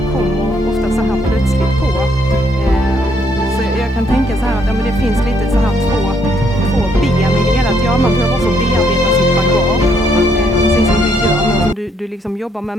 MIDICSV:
0, 0, Header, 1, 9, 480
1, 0, Start_track
1, 0, Key_signature, -1, "minor"
1, 0, Tempo, 714286
1, 833, Time_signature, 4, 2, 24, 8
1, 7880, End_track
2, 0, Start_track
2, 0, Title_t, "Violin section"
2, 0, Program_c, 0, 48
2, 0, Note_on_c, 0, 74, 80
2, 350, Note_on_c, 0, 77, 78
2, 352, Note_off_c, 0, 74, 0
2, 822, Note_off_c, 0, 77, 0
2, 829, Note_on_c, 0, 84, 92
2, 1791, Note_off_c, 0, 84, 0
2, 1791, Note_on_c, 0, 81, 101
2, 2752, Note_off_c, 0, 81, 0
2, 2755, Note_on_c, 0, 79, 85
2, 3714, Note_off_c, 0, 79, 0
2, 3716, Note_on_c, 0, 82, 99
2, 4181, Note_off_c, 0, 82, 0
2, 4189, Note_on_c, 0, 82, 97
2, 4662, Note_off_c, 0, 82, 0
2, 4676, Note_on_c, 0, 84, 107
2, 5394, Note_on_c, 0, 86, 106
2, 5395, Note_off_c, 0, 84, 0
2, 5633, Note_off_c, 0, 86, 0
2, 5634, Note_on_c, 0, 84, 119
2, 6591, Note_on_c, 0, 86, 123
2, 6594, Note_off_c, 0, 84, 0
2, 7063, Note_off_c, 0, 86, 0
2, 7071, Note_on_c, 0, 86, 117
2, 7307, Note_off_c, 0, 86, 0
2, 7317, Note_on_c, 0, 89, 121
2, 7880, Note_off_c, 0, 89, 0
2, 7880, End_track
3, 0, Start_track
3, 0, Title_t, "Violin section"
3, 0, Program_c, 1, 48
3, 0, Note_on_c, 1, 62, 55
3, 350, Note_off_c, 1, 62, 0
3, 355, Note_on_c, 1, 65, 59
3, 834, Note_off_c, 1, 65, 0
3, 834, Note_on_c, 1, 72, 78
3, 1775, Note_off_c, 1, 72, 0
3, 1792, Note_on_c, 1, 69, 80
3, 2746, Note_on_c, 1, 67, 64
3, 2752, Note_off_c, 1, 69, 0
3, 3690, Note_off_c, 1, 67, 0
3, 3709, Note_on_c, 1, 70, 83
3, 4181, Note_off_c, 1, 70, 0
3, 4198, Note_on_c, 1, 70, 75
3, 4666, Note_off_c, 1, 70, 0
3, 4680, Note_on_c, 1, 72, 98
3, 5397, Note_off_c, 1, 72, 0
3, 5401, Note_on_c, 1, 74, 92
3, 5637, Note_off_c, 1, 74, 0
3, 5642, Note_on_c, 1, 72, 115
3, 6595, Note_on_c, 1, 74, 109
3, 6597, Note_off_c, 1, 72, 0
3, 7062, Note_off_c, 1, 74, 0
3, 7070, Note_on_c, 1, 74, 109
3, 7307, Note_off_c, 1, 74, 0
3, 7312, Note_on_c, 1, 77, 106
3, 7880, Note_off_c, 1, 77, 0
3, 7880, End_track
4, 0, Start_track
4, 0, Title_t, "French horn section"
4, 0, Program_c, 2, 60
4, 0, Note_on_c, 2, 57, 79
4, 0, Note_on_c, 2, 65, 78
4, 807, Note_off_c, 2, 65, 0
4, 808, Note_off_c, 2, 57, 0
4, 843, Note_on_c, 2, 64, 71
4, 844, Note_on_c, 2, 55, 73
4, 2639, Note_off_c, 2, 55, 0
4, 2639, Note_off_c, 2, 64, 0
4, 2753, Note_on_c, 2, 58, 81
4, 2753, Note_on_c, 2, 62, 88
4, 4646, Note_off_c, 2, 58, 0
4, 4646, Note_off_c, 2, 62, 0
4, 4672, Note_on_c, 2, 57, 85
4, 4674, Note_on_c, 2, 65, 88
4, 7880, Note_off_c, 2, 57, 0
4, 7880, Note_off_c, 2, 65, 0
4, 7880, End_track
5, 0, Start_track
5, 0, Title_t, "Viola section"
5, 0, Program_c, 3, 48
5, 119, Note_on_c, 3, 53, 44
5, 121, Note_on_c, 3, 65, 46
5, 173, Note_off_c, 3, 53, 0
5, 175, Note_off_c, 3, 65, 0
5, 354, Note_on_c, 3, 53, 47
5, 355, Note_on_c, 3, 65, 45
5, 408, Note_off_c, 3, 53, 0
5, 409, Note_off_c, 3, 65, 0
5, 600, Note_on_c, 3, 65, 48
5, 604, Note_on_c, 3, 53, 48
5, 654, Note_off_c, 3, 65, 0
5, 658, Note_off_c, 3, 53, 0
5, 835, Note_on_c, 3, 55, 57
5, 835, Note_on_c, 3, 64, 50
5, 888, Note_off_c, 3, 64, 0
5, 889, Note_off_c, 3, 55, 0
5, 1076, Note_on_c, 3, 55, 57
5, 1077, Note_on_c, 3, 64, 58
5, 1130, Note_off_c, 3, 55, 0
5, 1130, Note_off_c, 3, 64, 0
5, 1309, Note_on_c, 3, 55, 51
5, 1311, Note_on_c, 3, 64, 46
5, 1363, Note_off_c, 3, 55, 0
5, 1365, Note_off_c, 3, 64, 0
5, 1552, Note_on_c, 3, 64, 56
5, 1556, Note_on_c, 3, 55, 48
5, 1606, Note_off_c, 3, 64, 0
5, 1610, Note_off_c, 3, 55, 0
5, 1784, Note_on_c, 3, 64, 48
5, 1786, Note_on_c, 3, 55, 51
5, 1838, Note_off_c, 3, 64, 0
5, 1839, Note_off_c, 3, 55, 0
5, 2032, Note_on_c, 3, 64, 50
5, 2034, Note_on_c, 3, 55, 49
5, 2085, Note_off_c, 3, 64, 0
5, 2088, Note_off_c, 3, 55, 0
5, 2270, Note_on_c, 3, 64, 52
5, 2271, Note_on_c, 3, 55, 53
5, 2324, Note_off_c, 3, 64, 0
5, 2325, Note_off_c, 3, 55, 0
5, 2514, Note_on_c, 3, 64, 51
5, 2515, Note_on_c, 3, 55, 44
5, 2568, Note_off_c, 3, 55, 0
5, 2568, Note_off_c, 3, 64, 0
5, 2754, Note_on_c, 3, 62, 56
5, 2757, Note_on_c, 3, 58, 59
5, 2808, Note_off_c, 3, 62, 0
5, 2811, Note_off_c, 3, 58, 0
5, 2988, Note_on_c, 3, 58, 59
5, 2988, Note_on_c, 3, 62, 65
5, 3042, Note_off_c, 3, 58, 0
5, 3042, Note_off_c, 3, 62, 0
5, 3224, Note_on_c, 3, 58, 54
5, 3226, Note_on_c, 3, 62, 55
5, 3277, Note_off_c, 3, 58, 0
5, 3280, Note_off_c, 3, 62, 0
5, 3470, Note_on_c, 3, 62, 54
5, 3472, Note_on_c, 3, 58, 55
5, 3524, Note_off_c, 3, 62, 0
5, 3526, Note_off_c, 3, 58, 0
5, 3713, Note_on_c, 3, 62, 52
5, 3715, Note_on_c, 3, 58, 57
5, 3766, Note_off_c, 3, 62, 0
5, 3768, Note_off_c, 3, 58, 0
5, 3955, Note_on_c, 3, 58, 57
5, 3957, Note_on_c, 3, 62, 62
5, 4009, Note_off_c, 3, 58, 0
5, 4011, Note_off_c, 3, 62, 0
5, 4194, Note_on_c, 3, 58, 59
5, 4196, Note_on_c, 3, 62, 64
5, 4248, Note_off_c, 3, 58, 0
5, 4250, Note_off_c, 3, 62, 0
5, 4439, Note_on_c, 3, 58, 58
5, 4441, Note_on_c, 3, 62, 59
5, 4493, Note_off_c, 3, 58, 0
5, 4494, Note_off_c, 3, 62, 0
5, 4674, Note_on_c, 3, 57, 72
5, 4676, Note_on_c, 3, 65, 71
5, 4728, Note_off_c, 3, 57, 0
5, 4730, Note_off_c, 3, 65, 0
5, 4924, Note_on_c, 3, 65, 67
5, 4926, Note_on_c, 3, 57, 66
5, 4978, Note_off_c, 3, 65, 0
5, 4980, Note_off_c, 3, 57, 0
5, 5158, Note_on_c, 3, 57, 65
5, 5158, Note_on_c, 3, 65, 64
5, 5211, Note_off_c, 3, 57, 0
5, 5212, Note_off_c, 3, 65, 0
5, 5395, Note_on_c, 3, 65, 71
5, 5397, Note_on_c, 3, 57, 67
5, 5449, Note_off_c, 3, 65, 0
5, 5451, Note_off_c, 3, 57, 0
5, 5638, Note_on_c, 3, 57, 57
5, 5640, Note_on_c, 3, 65, 64
5, 5692, Note_off_c, 3, 57, 0
5, 5694, Note_off_c, 3, 65, 0
5, 5875, Note_on_c, 3, 57, 68
5, 5875, Note_on_c, 3, 65, 66
5, 5929, Note_off_c, 3, 57, 0
5, 5929, Note_off_c, 3, 65, 0
5, 6112, Note_on_c, 3, 57, 64
5, 6113, Note_on_c, 3, 65, 67
5, 6166, Note_off_c, 3, 57, 0
5, 6166, Note_off_c, 3, 65, 0
5, 6353, Note_on_c, 3, 57, 64
5, 6353, Note_on_c, 3, 65, 72
5, 6407, Note_off_c, 3, 57, 0
5, 6407, Note_off_c, 3, 65, 0
5, 6590, Note_on_c, 3, 53, 75
5, 6591, Note_on_c, 3, 65, 87
5, 6643, Note_off_c, 3, 53, 0
5, 6645, Note_off_c, 3, 65, 0
5, 6822, Note_on_c, 3, 65, 84
5, 6823, Note_on_c, 3, 53, 81
5, 6875, Note_off_c, 3, 65, 0
5, 6877, Note_off_c, 3, 53, 0
5, 7070, Note_on_c, 3, 65, 73
5, 7071, Note_on_c, 3, 53, 68
5, 7124, Note_off_c, 3, 53, 0
5, 7124, Note_off_c, 3, 65, 0
5, 7310, Note_on_c, 3, 53, 77
5, 7311, Note_on_c, 3, 65, 78
5, 7364, Note_off_c, 3, 53, 0
5, 7365, Note_off_c, 3, 65, 0
5, 7550, Note_on_c, 3, 53, 71
5, 7551, Note_on_c, 3, 65, 80
5, 7604, Note_off_c, 3, 53, 0
5, 7604, Note_off_c, 3, 65, 0
5, 7790, Note_on_c, 3, 53, 75
5, 7791, Note_on_c, 3, 65, 72
5, 7844, Note_off_c, 3, 53, 0
5, 7844, Note_off_c, 3, 65, 0
5, 7880, End_track
6, 0, Start_track
6, 0, Title_t, "Cello section"
6, 0, Program_c, 4, 48
6, 0, Note_on_c, 4, 38, 55
6, 297, Note_off_c, 4, 38, 0
6, 351, Note_on_c, 4, 38, 61
6, 775, Note_off_c, 4, 38, 0
6, 827, Note_on_c, 4, 36, 59
6, 1253, Note_off_c, 4, 36, 0
6, 1312, Note_on_c, 4, 36, 60
6, 1736, Note_off_c, 4, 36, 0
6, 1790, Note_on_c, 4, 36, 66
6, 2215, Note_off_c, 4, 36, 0
6, 2267, Note_on_c, 4, 36, 71
6, 2693, Note_off_c, 4, 36, 0
6, 2747, Note_on_c, 4, 43, 72
6, 3173, Note_off_c, 4, 43, 0
6, 3230, Note_on_c, 4, 43, 70
6, 3655, Note_off_c, 4, 43, 0
6, 3709, Note_on_c, 4, 43, 70
6, 4134, Note_off_c, 4, 43, 0
6, 4191, Note_on_c, 4, 43, 82
6, 4615, Note_off_c, 4, 43, 0
6, 4673, Note_on_c, 4, 41, 83
6, 5097, Note_off_c, 4, 41, 0
6, 5156, Note_on_c, 4, 41, 82
6, 5578, Note_off_c, 4, 41, 0
6, 5637, Note_on_c, 4, 41, 82
6, 6059, Note_off_c, 4, 41, 0
6, 6113, Note_on_c, 4, 41, 99
6, 6537, Note_off_c, 4, 41, 0
6, 6591, Note_on_c, 4, 38, 89
6, 7015, Note_off_c, 4, 38, 0
6, 7073, Note_on_c, 4, 38, 90
6, 7497, Note_off_c, 4, 38, 0
6, 7550, Note_on_c, 4, 38, 101
6, 7880, Note_off_c, 4, 38, 0
6, 7880, End_track
7, 0, Start_track
7, 0, Title_t, "Double bass section"
7, 0, Program_c, 5, 48
7, 0, Note_on_c, 5, 38, 65
7, 296, Note_off_c, 5, 38, 0
7, 357, Note_on_c, 5, 38, 51
7, 779, Note_off_c, 5, 38, 0
7, 833, Note_on_c, 5, 36, 65
7, 1257, Note_off_c, 5, 36, 0
7, 1312, Note_on_c, 5, 36, 62
7, 1736, Note_off_c, 5, 36, 0
7, 1790, Note_on_c, 5, 36, 69
7, 2215, Note_off_c, 5, 36, 0
7, 2275, Note_on_c, 5, 36, 54
7, 2697, Note_off_c, 5, 36, 0
7, 2758, Note_on_c, 5, 31, 69
7, 3179, Note_off_c, 5, 31, 0
7, 3234, Note_on_c, 5, 31, 64
7, 3657, Note_off_c, 5, 31, 0
7, 3713, Note_on_c, 5, 31, 81
7, 4137, Note_off_c, 5, 31, 0
7, 4194, Note_on_c, 5, 31, 72
7, 4617, Note_off_c, 5, 31, 0
7, 4670, Note_on_c, 5, 29, 91
7, 5095, Note_off_c, 5, 29, 0
7, 5153, Note_on_c, 5, 29, 81
7, 5577, Note_off_c, 5, 29, 0
7, 5634, Note_on_c, 5, 29, 87
7, 6057, Note_off_c, 5, 29, 0
7, 6113, Note_on_c, 5, 29, 74
7, 6536, Note_off_c, 5, 29, 0
7, 6595, Note_on_c, 5, 38, 102
7, 7018, Note_off_c, 5, 38, 0
7, 7072, Note_on_c, 5, 38, 102
7, 7496, Note_off_c, 5, 38, 0
7, 7549, Note_on_c, 5, 38, 101
7, 7880, Note_off_c, 5, 38, 0
7, 7880, End_track
8, 0, Start_track
8, 0, Title_t, "Sub bass"
8, 0, Program_c, 6, 38
8, 0, Note_on_c, 6, 26, 64
8, 834, Note_on_c, 6, 36, 61
8, 845, Note_off_c, 6, 26, 0
8, 2750, Note_on_c, 6, 31, 74
8, 2760, Note_off_c, 6, 36, 0
8, 4672, Note_on_c, 6, 29, 77
8, 4682, Note_off_c, 6, 31, 0
8, 6592, Note_on_c, 6, 26, 76
8, 6602, Note_off_c, 6, 29, 0
8, 7880, Note_off_c, 6, 26, 0
8, 7880, End_track
9, 0, Start_track
9, 0, Title_t, "Taiko and cinematic ensemble drums"
9, 834, Note_on_c, 9, 41, 88
9, 901, Note_off_c, 9, 41, 0
9, 1194, Note_on_c, 9, 41, 71
9, 1261, Note_off_c, 9, 41, 0
9, 1554, Note_on_c, 9, 41, 63
9, 1621, Note_off_c, 9, 41, 0
9, 1793, Note_on_c, 9, 41, 88
9, 1861, Note_off_c, 9, 41, 0
9, 2749, Note_on_c, 9, 41, 93
9, 2816, Note_off_c, 9, 41, 0
9, 3108, Note_on_c, 9, 41, 70
9, 3176, Note_off_c, 9, 41, 0
9, 3347, Note_on_c, 9, 45, 52
9, 3414, Note_off_c, 9, 45, 0
9, 3469, Note_on_c, 9, 41, 73
9, 3536, Note_off_c, 9, 41, 0
9, 3711, Note_on_c, 9, 41, 81
9, 3778, Note_off_c, 9, 41, 0
9, 3947, Note_on_c, 9, 45, 65
9, 4014, Note_off_c, 9, 45, 0
9, 4189, Note_on_c, 9, 48, 84
9, 4256, Note_off_c, 9, 48, 0
9, 4310, Note_on_c, 9, 47, 96
9, 4378, Note_off_c, 9, 47, 0
9, 4428, Note_on_c, 9, 48, 89
9, 4495, Note_off_c, 9, 48, 0
9, 4550, Note_on_c, 9, 43, 98
9, 4617, Note_off_c, 9, 43, 0
9, 4669, Note_on_c, 9, 41, 96
9, 4736, Note_off_c, 9, 41, 0
9, 5033, Note_on_c, 9, 41, 84
9, 5100, Note_off_c, 9, 41, 0
9, 5275, Note_on_c, 9, 45, 57
9, 5342, Note_off_c, 9, 45, 0
9, 5397, Note_on_c, 9, 41, 79
9, 5464, Note_off_c, 9, 41, 0
9, 5636, Note_on_c, 9, 41, 87
9, 5703, Note_off_c, 9, 41, 0
9, 5879, Note_on_c, 9, 45, 63
9, 5946, Note_off_c, 9, 45, 0
9, 6596, Note_on_c, 9, 41, 101
9, 6663, Note_off_c, 9, 41, 0
9, 6956, Note_on_c, 9, 41, 78
9, 7023, Note_off_c, 9, 41, 0
9, 7195, Note_on_c, 9, 45, 61
9, 7262, Note_off_c, 9, 45, 0
9, 7318, Note_on_c, 9, 41, 83
9, 7385, Note_off_c, 9, 41, 0
9, 7555, Note_on_c, 9, 41, 90
9, 7623, Note_off_c, 9, 41, 0
9, 7794, Note_on_c, 9, 45, 64
9, 7861, Note_off_c, 9, 45, 0
9, 7880, End_track
0, 0, End_of_file